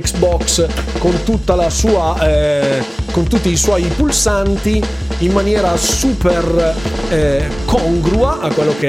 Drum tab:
HH |o---o---o---o---o---o-ooo---o-x-|o---o---o---o---o---o---o-o-o---|o---o---o---o---o---o---o---o-x-|o---o---o---o---o---o---o-o-o-oo|
SD |--o-----o-o---o---o-o-ooo-------|--o-----o-o---o---------o-o-o-o-|--o-----o-o---o---o-o---o-------|--o-----o-o---o---o-o---o-o-o-oo|
BD |o-----o---------------------o---|o-----o---------o-o-------------|o-----o---------------o-----o---|o-----o-------------------------|

HH |o---o---o---o---o---o-ooo---o-x-|o---o---o---o---o---o---o-o-o---|
SD |--o-----o-o---o---o-o-ooo-------|--o-----o-o---o---------o-o-o-o-|
BD |o-----o---------------------o---|o-----o---------o-o-------------|